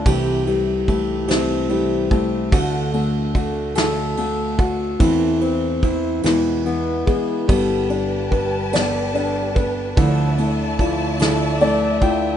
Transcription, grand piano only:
\new Staff \with { instrumentName = "Grand piano" } { \time 6/8 \key a \minor \tempo 4. = 48 c8 g8 a8 c'8 g8 a8 | d8 a8 fis'8 a'8 a8 fis'8 | e8 c'8 e'8 e8 b8 gis'8 | g8 d'8 b'8 d''8 d'8 b'8 |
d8 a8 f'8 a'8 <a d''>8 <f' g''>8 | }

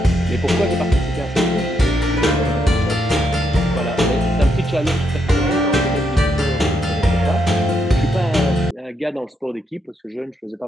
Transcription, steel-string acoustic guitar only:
\new Staff \with { instrumentName = "Steel-string acoustic guitar" } { \time 4/4 \key bes \major \tempo 4 = 138 << { r4 <f a c' f'>4 r4 <f a c' f'>8 <c' f'>8 | r4 <d bes d' f'>4 r2 | r4 <f a c' f'>4 r2 | r4 <g bes d' g'>8 <d' g'>8 r2 |
r4 <f a c' f'>8 <c' f'>8 r4 <f a c' f'>4 | } \\ { f,2 c2 | bes,2 a,4 g,4 | f,2 c4 f,4 | g,2 a,4 g,4 |
f,2 c2 | } >> }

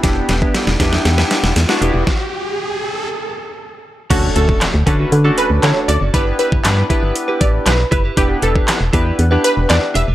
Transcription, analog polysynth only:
\new Staff \with { instrumentName = "Analog polysynth" } { \time 4/4 \key d \major \tempo 4 = 118 <b d' e' g'>8 r16 <b d' e' g'>8 r16 <b d' e' g'>4. r16 <b d' e' fis'>16 <b d' e' g'>8 | r1 | <a cis' d' fis' a'>4~ <a cis' d' fis' a'>16 r16 <a cis' d' fis' b'>8 r16 <a cis' d' fis' a'>4. r16 | <b d' e' g' b'>8. r16 <b d' e' g' b'>8 <b d' e' g' b'>4. r4 |
<b d' e' g' b'>4~ <b d' e' g' b'>16 r16 <b d' e' g' b'>8 r16 <b d' e' g' b'>4. r16 | }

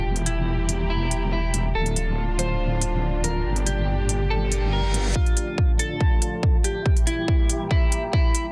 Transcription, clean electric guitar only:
\new Staff \with { instrumentName = "Clean electric guitar" } { \time 4/4 \key d \minor \tempo 4 = 141 g'16 r16 e'4. e'8. r16 e'8. r16 | a'4. c''2 bes'8~ | bes'16 r16 g'4. a'8. r16 bes'8. r16 | f'4. a'2 g'8~ |
g'16 r16 e'4. e'8. r16 e'8. r16 | }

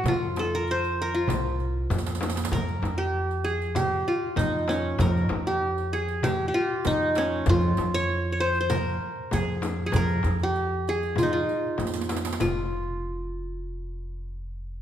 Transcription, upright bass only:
\new Staff \with { instrumentName = "Upright bass" } { \clef bass \time 4/4 \tempo 4 = 97 f,2 c,4 f,4 | f,8 f,2 r8 f,4 | f,8 f,2 r8 f,4 | f,8 f,2 r8 f,4 |
f,8 f,2 r8 f,4 | f,,1 | }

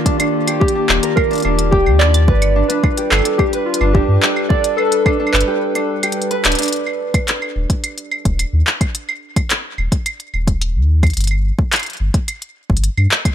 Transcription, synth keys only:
\new Staff \with { instrumentName = "Synth keys" } { \time 4/4 \key g \minor \tempo 4 = 108 r4 g'4 bes'4 g'8 d''8~ | d''8. b'8. a'8 g'8 f'8 g'4 | d''8 a'4 b'2 r8 | r1 |
r1 | r1 | }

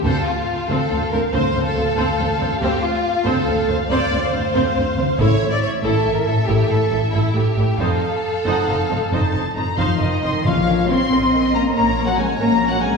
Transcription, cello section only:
\new Staff \with { instrumentName = "Cello section" } { \clef bass \time 12/8 \key f \major \tempo 4. = 93 << { r1. | r1. | r1. | r1 r8 f8 ees4 |
\key bes \minor f4 c'4. bes8 bes8. ges16 aes8 bes8. ges16 aes8 | } \\ { d,8 r4 d,8 d,8 d,8 d,8 d,8 d,8 d,8 d,8 d,8 | d,8 r4 d,8 d,8 d,8 d,8 d,8 d,8 d,8 d,8 d,8 | a,8 r4 a,8 a,8 a,8 a,8 a,8 a,8 a,8 a,8 a,8 | f,8 r4 f,8 f,8 f,8 f,8 f,8 f,8 f,8 f,8 f,8 |
r1. | } >> }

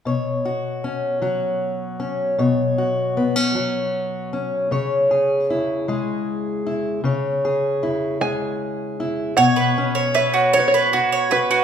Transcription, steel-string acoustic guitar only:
\new Staff \with { instrumentName = "Steel-string acoustic guitar" } { \time 6/8 \key b \dorian \tempo 4. = 52 << { cis''8 fis'8 cis'8 fis'4 cis'8 | cis''8 fis'8 b16 cis'16 fis'4 cis'8 | cis''8 gis'8 e'8 gis'4 e'8 | cis''8 gis'8 e'8 gis'4 e'8 |
r8 cis'8 cis''8 fis'8 fis'8 fis'8 | } \\ { b,4. fis4. | b,4. fis4. | cis4. gis4. | cis4. gis4. |
b,2. | } >> }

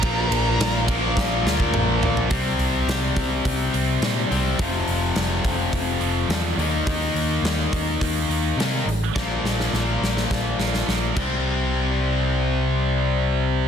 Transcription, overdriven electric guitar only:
\new Staff \with { instrumentName = "Overdriven electric guitar" } { \clef bass \time 4/4 \key bes \lydian \tempo 4 = 105 <bes, f bes>4. <bes, f bes>2~ <bes, f bes>8 | <c g c'>2.~ <c g c'>8 <c g c'>8 | <f, c f>2.~ <f, c f>8 <ees bes ees'>8~ | <ees bes ees'>2. <ees bes ees'>8 r8 |
<bes, f bes>2.~ <bes, f bes>8 <c g c'>8~ | <c g c'>1 | }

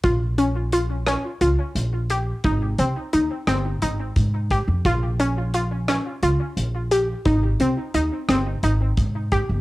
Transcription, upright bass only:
\new Staff \with { instrumentName = "Upright bass" } { \clef bass \time 7/8 \key bes \dorian \tempo 4 = 87 bes,,2 des,16 r16 bes,,4 | aes,,8 c,16 r16 ees,16 r16 g,,8 aes,,8 aes,8. f,16 | bes,,2 des,16 r16 bes,,4 | aes,,8 c,16 r16 ees,16 r16 g,,8 aes,,8 aes,8. g,,16 | }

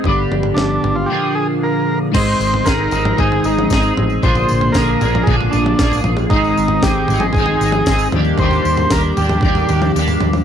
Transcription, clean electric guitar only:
\new Staff \with { instrumentName = "Clean electric guitar" } { \time 4/4 \key aes \lydian \tempo 4 = 115 <g, d g b d' g'>2 <bes, d f bes d' aes'>2 | <aes, ees aes c' ees' aes'>4 <aes c' ees' aes'>8 <aes c' ees' aes'>8 <aes, ees aes c' ees' aes'>8 <aes c' ees' aes'>8 <aes c' ees' aes'>4 | <bes, d f bes d' aes'>4 <f bes d' aes'>8 <f bes d' aes'>8 <bes, d f bes d' aes'>8 <f bes d' aes'>8 <f bes d' aes'>4 | <aes, ees aes c' ees' aes'>4 <aes c' ees' aes'>8 <aes c' ees' aes'>8 <aes, ees aes c' ees' aes'>8 <aes c' ees' aes'>8 <aes c' ees' aes'>8 <ees g bes d' g'>8 |
<ees g bes d' g'>4 <g bes d' g'>8 <bes d' g'>8 <ees g bes d' g'>8 <bes d' g'>8 <g bes d' g'>4 | }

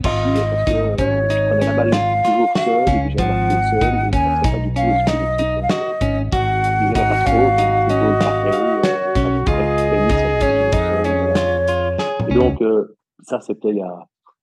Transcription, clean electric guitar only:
\new Staff \with { instrumentName = "Clean electric guitar" } { \time 5/4 \key gis \dorian \tempo 4 = 95 eis'4 dis'8 cis'8 dis'8 cis'8 eis'8 eis'8 fis'8 cis'8 | eis4 dis'8 cis'8 dis'8 cis'8 dis'8 dis'8 fis'8 cis'8 | fis'4 dis'8 cis'8 dis'8 cis'8 eis''8 eis''8 fis'8 cis'8 | eis'4 dis'8 cis'8 dis'8 cis'8 eis'8 eis'8 gis'8 cis'8 | }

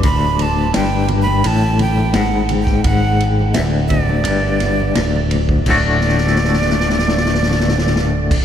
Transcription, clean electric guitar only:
\new Staff \with { instrumentName = "Clean electric guitar" } { \clef bass \time 4/4 \key c \lydian \tempo 4 = 85 d,4 g,4 a,4 gis,4 | gis,4 d,4 g,4 d,4 | <d, a, d a fis'>1 | }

